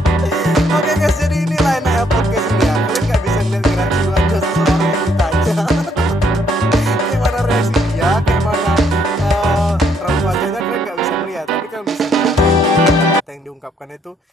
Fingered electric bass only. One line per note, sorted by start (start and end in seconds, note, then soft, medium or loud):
0.06 0.26 E2 medium
0.45 0.55 E3 medium
0.58 0.77 E3 medium
0.96 1.06 G2 medium
1.22 1.31 E2 medium
1.35 1.54 E3 medium
1.60 1.70 E3 medium
1.86 1.96 E2 medium
1.99 2.08 G1 medium
2.12 2.31 A1 loud
2.50 2.60 A2 loud
2.63 2.83 A2 medium
3.02 3.11 A1 medium
3.27 3.37 A1 medium
3.40 3.60 A2 medium
3.65 3.85 A1 medium
3.91 4.11 F#1 medium
4.17 4.37 E2 loud
4.56 4.66 E3 medium
4.69 4.88 E3 medium
5.07 5.17 G2 medium
5.33 5.43 E2 medium
5.46 5.65 E3 medium
5.71 5.81 E3 medium
5.98 6.07 E2 medium
6.10 6.20 G1 medium
6.23 6.42 A1 loud
6.62 6.71 A2 medium
6.74 6.94 A2 medium
7.13 7.23 A1 medium
7.39 7.48 A1 medium
7.52 7.71 A2 medium
7.76 7.96 A1 medium
8.03 8.22 F#1 medium
8.28 8.48 E1 loud
8.67 8.77 E2 medium
8.80 8.99 E2 medium
9.19 9.29 G1 medium
9.44 9.54 E1 medium
9.57 9.77 E2 loud
9.82 9.92 E2 medium
10.08 10.18 D2 loud
10.21 10.31 G1 medium
12.38 12.58 E2 loud
12.77 12.86 E3 loud
12.90 13.09 E3 loud